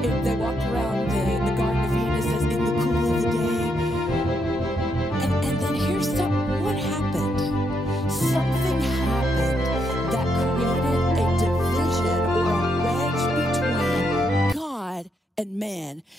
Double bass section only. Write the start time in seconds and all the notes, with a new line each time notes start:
0.06 C2
0.24 C2
0.41 C2
0.57 C2
0.74 C2
0.90 C2
1.06 C2
1.24 C2
1.41 C2
1.58 C2
1.74 C2
1.91 C2
2.08 D2
2.25 D2
2.42 D2
2.58 D2
2.75 D2
2.92 D2
3.09 D#2
3.26 D#2
3.42 D#2
3.59 D#2
3.77 D#2
3.93 D#2
4.10 E1
4.27 E1
4.44 E1
4.60 E1
4.78 E1
4.94 E1
5.11 F#1
5.28 F#1
5.46 F#1
5.62 F#1
5.80 F#1
5.97 F#1
6.14 G1
6.31 G1
6.48 G1
6.65 G1
6.83 G1
7.00 G1
7.17 G1
7.34 G1
7.52 G1
7.70 G1
7.87 G1
8.04 G1
8.22 C2
10.24 F1
14.30 G1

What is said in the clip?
they walked around the, the Garden of Eden, it says in the cool of the day. And, and then here's some, what happened? Something happened that created a division or a wedge between God and man.